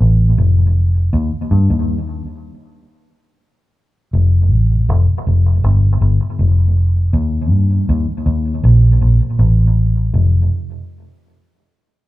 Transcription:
0.01 A1
0.38 F1
1.13 D#2
1.51 G2
1.70 D#2
4.13 F1
4.51 A1
4.89 F1
5.27 F1
5.64 G1
6.01 G1
6.39 F1
7.13 D#2
7.51 G2
7.89 D#2
8.26 D#2
8.64 A#1
9.01 A#1
9.39 A1
10.14 F1

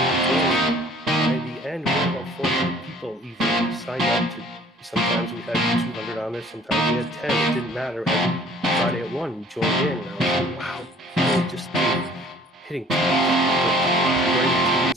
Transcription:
Already playing: C3 F3
0.10 F2 C3 F3
0.30 F2 C3 F3
0.49 D#3 A#3 D#4
1.07 D#3 A#3 D#4
1.86 F2 C3 F3
2.44 F2 C3 F3
3.41 A#2 F3 A#3
4.00 A#2 F3 A#3
4.96 A#2 F3 A#3
5.55 A#2 F3 A#3
6.71 D#3 A#3 D#4
7.29 D#3 A#3 D#4
8.07 F2 C3 F3
8.64 F2 C3 F3
9.62 F2 C3 F3
10.20 F2 C3 F3
11.17 F2 C3 F3
11.75 F2 C3 F3
12.91 F2 C3 F3
13.10 F2 C3 F3
13.29 F2 C3 F3
13.48 F2 C3 F3
13.67 F2 C3 F3
13.86 F2 C3 F3
14.06 F2 C3 F3
14.26 F2 C3 F3
14.45 F2 C3 F3
14.65 F2 C3 F3
14.84 F2 C3 F3

